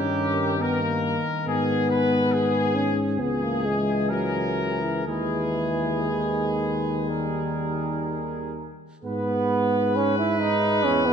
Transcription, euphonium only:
0.00 0.59 C#4 medium
0.59 0.83 B3 medium
0.81 1.24 A#3 medium
1.46 2.76 B3 medium
2.75 3.21 C#4 medium
3.19 3.44 B3 medium
3.43 3.67 A#3 medium
3.65 4.12 G#3 medium
4.11 4.84 F#3 medium
4.83 5.05 E3 medium
5.06 6.11 E3 medium
6.09 8.55 D#3 soft
9.03 11.13 G#4 medium

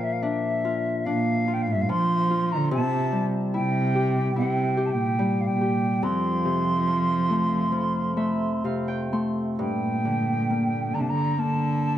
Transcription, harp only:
0.00 2.78 A#2 medium
0.00 1.88 F3 soft
0.00 2.18 A#3 soft
0.22 1.06 D4 medium
0.65 1.47 F4 medium
1.06 3.86 D4 medium
1.48 2.30 F4 medium
1.89 2.77 F3 medium
2.30 3.60 F4 medium
2.71 6.08 C3 medium
3.12 5.18 G3 medium
3.54 4.36 E4 medium
3.95 4.77 G4 medium
4.36 6.09 E4 medium
4.77 5.61 G4 medium
5.19 6.08 G3 soft
5.61 7.96 G4 soft
6.03 9.63 F2 medium
6.45 8.63 C3 soft
6.87 7.71 F3 soft
7.30 8.16 A3 medium
7.72 8.68 F3 soft
8.17 9.12 A3 soft
8.17 8.71 E5 medium
8.64 9.63 C3 soft
8.64 10.31 F5 medium
8.88 10.43 G5 medium
9.13 10.56 A3 soft
9.13 10.43 C6 medium
9.59 11.98 G2 medium
10.05 11.98 D3 soft
10.50 11.37 A#3 soft
10.95 11.98 D4 soft
11.38 11.98 A#3 soft

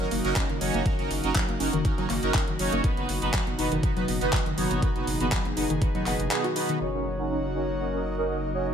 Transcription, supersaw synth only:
0.24 0.33 C#4 loud
0.24 0.33 D#4 medium
0.24 0.33 F#4 medium
0.24 0.33 A#4 loud
0.36 0.43 C#4 medium
0.36 0.43 D#4 medium
0.36 0.43 A#4 medium
0.61 0.83 C#4 medium
0.61 0.83 D#4 medium
0.61 0.83 F#4 medium
0.61 0.83 C#5 medium
0.86 0.93 C#4 medium
0.86 0.93 F#4 medium
0.86 0.93 A#4 loud
0.99 1.09 C#4 medium
0.99 1.09 D#4 medium
0.99 1.09 F#4 medium
0.99 1.09 A#4 medium
1.24 1.30 C#4 medium
1.24 1.30 D#4 medium
1.24 1.30 F#4 medium
1.24 1.30 A#4 loud
1.35 1.42 C#4 loud
1.35 1.42 D#4 medium
1.35 1.42 F#4 medium
1.35 1.42 A#4 loud
1.60 1.67 C#4 medium
1.60 1.67 D#4 medium
1.60 1.67 F#4 medium
1.60 1.67 A#4 medium
1.85 1.92 C#4 medium
1.85 1.92 D#4 medium
1.85 1.92 F#4 medium
1.85 1.92 A#4 medium
1.98 2.04 C#4 medium
1.98 2.04 D#4 medium
1.98 2.04 F#4 medium
1.98 2.04 A#4 loud
2.23 2.32 C#4 medium
2.23 2.32 D#4 medium
2.23 2.32 F#4 medium
2.23 2.32 A#4 loud
2.59 2.81 C#4 medium
2.59 2.81 D#4 medium
2.59 2.81 F#4 medium
2.59 2.81 C#5 medium
2.84 2.91 B3 medium
2.84 2.91 B4 loud
2.97 3.07 B3 medium
2.97 3.07 D#4 medium
2.97 3.07 F#4 medium
2.97 3.07 B4 medium
3.22 3.28 B3 loud
3.22 3.28 D#4 medium
3.22 3.28 F#4 medium
3.22 3.28 B4 loud
3.34 3.41 D#4 medium
3.34 3.41 F#4 medium
3.58 3.66 B3 medium
3.58 3.66 D#4 medium
3.58 3.66 F#4 medium
3.58 3.66 B4 medium
3.83 3.90 B3 medium
3.83 3.90 D#4 medium
3.83 3.90 F#4 medium
3.83 3.90 B4 medium
3.96 4.03 B3 medium
3.96 4.03 D#4 medium
3.96 4.03 F#4 medium
3.96 4.03 B4 loud
4.21 4.30 B3 medium
4.21 4.30 D#4 medium
4.21 4.30 F#4 medium
4.21 4.30 B4 loud
4.33 4.40 B3 medium
4.33 4.40 D#4 medium
4.58 4.80 B3 medium
4.58 4.80 D#4 medium
4.58 4.80 F#4 medium
4.58 4.80 C#5 medium
4.82 4.90 B3 medium
4.82 4.89 D#4 medium
4.82 4.89 F#4 medium
4.82 4.90 B4 loud
4.95 5.06 B3 medium
4.95 5.06 D#4 medium
4.95 5.06 F#4 medium
4.95 5.06 B4 medium
5.20 5.27 B3 loud
5.20 5.27 D#4 medium
5.20 5.27 F#4 medium
5.20 5.27 B4 loud
5.57 5.64 B3 medium
5.57 5.64 D#4 medium
5.57 5.64 F#4 medium
5.57 5.64 B4 medium
5.81 5.89 B3 medium
5.81 5.89 D#4 medium
5.81 5.89 F#4 medium
5.81 5.89 B4 medium
5.95 6.01 B3 medium
5.95 6.01 D#4 medium
5.95 6.01 F#4 medium
5.95 6.01 B4 loud
6.06 6.13 B3 medium
6.06 6.13 D#4 medium
6.06 6.13 F#4 medium
6.06 6.13 B4 medium
6.31 6.42 B3 medium
6.31 6.42 D#4 medium
6.31 6.42 F#4 medium
6.31 6.42 G#4 medium
6.56 6.78 B3 medium
6.56 6.78 D#4 medium
6.56 6.78 F#4 medium
6.56 6.78 B4 medium
6.81 6.88 C#4 medium
6.81 6.88 D#4 medium
6.81 6.88 F#4 medium
6.81 6.88 A#4 loud
6.94 7.04 C#4 medium
6.94 7.04 D#4 medium
6.94 7.04 F#4 medium
6.94 7.04 A#4 medium
7.19 7.25 C#4 medium
7.19 7.25 D#4 medium
7.19 7.25 F#4 medium
7.19 7.25 A#4 loud
7.30 7.37 C#4 medium
7.30 7.37 D#4 medium
7.30 7.37 F#4 medium
7.30 7.37 A#4 loud
7.55 7.62 C#4 medium
7.55 7.62 D#4 medium
7.55 7.62 F#4 medium
7.55 7.62 A#4 medium
7.80 7.87 C#4 medium
7.80 7.87 D#4 medium
7.80 7.87 F#4 medium
7.80 7.87 A#4 medium
7.93 7.99 C#4 medium
7.93 7.99 D#4 medium
7.93 7.99 F#4 medium
7.93 7.99 A#4 medium
8.18 8.27 C#4 medium
8.18 8.27 D#4 medium
8.18 8.27 F#4 medium
8.18 8.27 A#4 loud
8.29 8.37 C#4 medium
8.29 8.37 D#4 medium
8.29 8.36 F#4 medium
8.29 8.37 A#4 medium
8.54 8.74 C#4 medium
8.54 8.74 D#4 medium
8.54 8.74 F#4 medium
8.54 8.74 C#5 medium

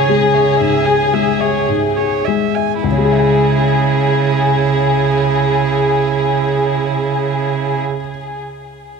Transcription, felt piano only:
0.00 0.57 C#2 soft
0.00 0.60 G#2 soft
0.00 0.09 G#3 soft
0.00 0.87 G#4 soft
0.00 0.34 E5 soft
0.09 0.50 G#3 soft
0.34 0.76 E5 soft
0.60 1.03 G#2 soft
0.87 1.30 G#4 soft
1.13 1.57 G#3 soft
1.41 1.85 E5 soft
1.69 2.14 G#2 soft
1.98 2.44 G#4 soft
2.28 2.74 G#3 soft
2.56 2.85 E5 soft
2.84 7.80 C#2 soft
2.91 7.87 C#3 soft
2.98 7.94 G#3 soft
3.05 8.01 G#4 soft
3.12 8.08 E5 soft
3.19 8.15 G#5 soft

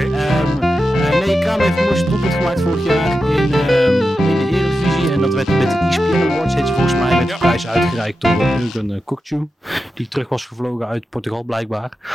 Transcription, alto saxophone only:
0.62 0.80 F4 medium
0.79 1.11 A4 loud
1.12 1.19 C5 loud
1.28 1.58 D5 loud
1.60 1.67 C5 medium
1.77 2.07 C5 medium
2.90 2.97 A4 medium
3.05 3.23 F4 medium
3.22 3.37 A4 loud
3.38 3.45 G4 medium
3.53 3.61 A4 medium
3.69 4.02 B4 loud
4.01 4.19 A4 loud
4.18 4.51 G4 medium
4.52 4.97 G4 medium
5.50 5.68 G4 loud
5.66 5.99 F4 loud
5.98 6.15 A4 loud
6.13 6.29 G4 loud
6.29 7.07 F4 medium
7.12 7.19 F4 loud
7.44 7.51 F4 loud
7.76 7.84 F4 medium
8.25 8.32 F4 loud
8.40 8.55 C4 medium

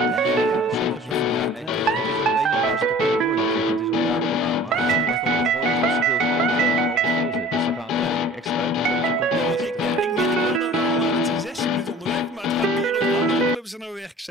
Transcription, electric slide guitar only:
0.00 0.17 F#5 medium
0.18 0.36 C#5 medium
0.37 0.73 A4 loud
1.87 2.23 B5 loud
2.26 2.43 A5 loud
2.45 2.62 G5 medium
2.63 2.81 E5 loud
2.82 3.00 B4 loud
3.01 3.18 A4 loud
3.20 4.29 E4 loud
4.72 4.89 F#5 loud
4.89 5.07 E5 loud
5.09 5.25 F#5 loud
5.26 5.44 F#5 loud
5.46 5.64 E5 loud
5.66 5.82 F#5 medium
5.83 6.01 F#5 loud
6.02 6.20 E5 loud
6.20 6.38 F#5 loud
6.40 6.58 F#5 loud
6.59 6.77 E5 loud
6.78 6.96 F#5 medium
6.97 8.06 E5 loud
8.85 9.03 F#5 medium
9.04 9.22 E5 medium
9.22 9.42 C#5 medium
9.42 9.97 B4 medium
9.98 10.16 G#4 medium
10.18 10.35 F#4 loud
10.36 10.54 F#4 medium
10.55 10.73 E4 medium
10.74 11.29 E4 loud
12.64 12.82 G4 medium
12.84 13.01 B4 medium
13.02 13.20 G4 medium
13.22 13.39 E4 medium
13.41 13.55 B4 medium

